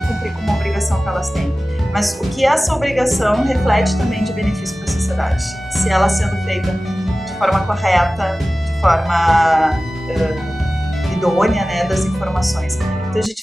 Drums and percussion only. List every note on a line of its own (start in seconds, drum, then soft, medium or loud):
0.03 kick loud
0.03 snare soft
0.03 crash loud
0.26 snare soft
0.36 snare soft
0.47 kick medium
0.47 snare loud
0.47 hi-hat pedal medium
0.69 snare soft
0.91 kick loud
0.91 snare soft
1.13 snare soft
1.35 kick loud
1.35 snare loud
1.35 hi-hat pedal medium
1.57 snare soft
1.68 snare soft
1.79 kick loud
1.79 snare soft
2.01 snare soft
2.12 snare soft
2.23 kick medium
2.23 snare loud
2.23 hi-hat pedal medium
2.45 snare soft
2.67 kick loud
2.67 snare soft
2.89 snare soft
3.11 kick medium
3.11 snare loud
3.11 hi-hat pedal medium
3.33 snare soft
3.44 snare soft
3.55 kick loud
3.55 snare soft
3.77 snare soft
3.89 snare soft
3.99 kick medium
3.99 snare loud
3.99 hi-hat pedal medium
4.22 snare soft
4.43 kick loud
4.43 snare soft
4.66 snare soft
4.87 kick loud
4.87 snare loud
4.87 hi-hat pedal loud
5.09 snare soft
5.20 snare soft
5.31 kick loud
5.31 snare soft
5.53 snare soft
5.64 snare soft
5.75 kick medium
5.75 snare loud
5.75 hi-hat pedal medium
5.97 snare soft
6.19 kick loud
6.19 snare soft
6.42 snare soft
6.64 kick medium
6.64 snare loud
6.64 hi-hat pedal medium
6.86 snare soft
6.97 snare soft
7.08 kick loud
7.08 snare soft
7.30 snare soft
7.41 snare soft
7.52 kick medium
7.52 snare loud
7.52 hi-hat pedal medium
7.74 snare soft
7.96 kick loud
7.96 snare soft
8.18 snare soft
8.40 kick medium
8.40 snare loud
8.40 hi-hat pedal medium
8.62 snare soft
8.73 snare soft
8.84 kick loud
8.84 snare soft
9.06 snare soft
9.17 snare soft
9.28 kick medium
9.28 snare loud
9.28 hi-hat pedal medium
9.50 snare soft
9.72 kick loud
9.72 snare soft
9.94 snare soft
10.16 kick loud
10.16 snare loud
10.16 hi-hat pedal loud
10.38 snare soft
10.49 snare soft
10.60 kick loud
10.60 snare soft
10.82 snare soft
10.94 snare soft
11.04 kick medium
11.04 snare loud
11.04 hi-hat pedal medium
11.26 snare soft
11.48 kick loud
11.48 snare soft
11.70 snare soft
11.92 kick loud
11.92 snare loud
11.92 hi-hat pedal loud
12.14 snare soft
12.25 snare soft
12.36 kick loud
12.36 snare soft
12.58 snare soft
12.70 snare soft
12.80 kick medium
12.80 snare loud
12.80 hi-hat pedal medium
13.03 snare soft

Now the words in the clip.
cumprir com uma obrigação que elas têm, mas o que essa obrigação reflete também de benefício para a sociedade, se ela sendo feita de forma correta, de forma uh, idônea, né, das informações. Então a gente